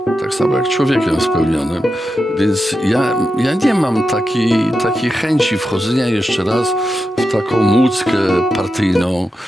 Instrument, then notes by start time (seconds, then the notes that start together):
nylon-string guitar
0.07 G4
0.40 F#4
0.95 E4
1.18 F#4
1.40 E4
1.84 B4
2.17 A4
2.73 G4
2.95 F#4
3.62 G4
3.96 F#4
4.51 E4
4.73 F#4
4.95 E4
5.40 B4
5.73 A4
6.28 G4
6.51 F#4
7.18 G4
7.51 F#4
8.06 E4
8.29 F#4
8.51 E4
8.95 B4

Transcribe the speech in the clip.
Tak samo jak człowiekiem spełnionym. Więc ja, ja nie mam takiej, takiej chęci wchodzenia jeszcze raz w taką młódzkę partyjną,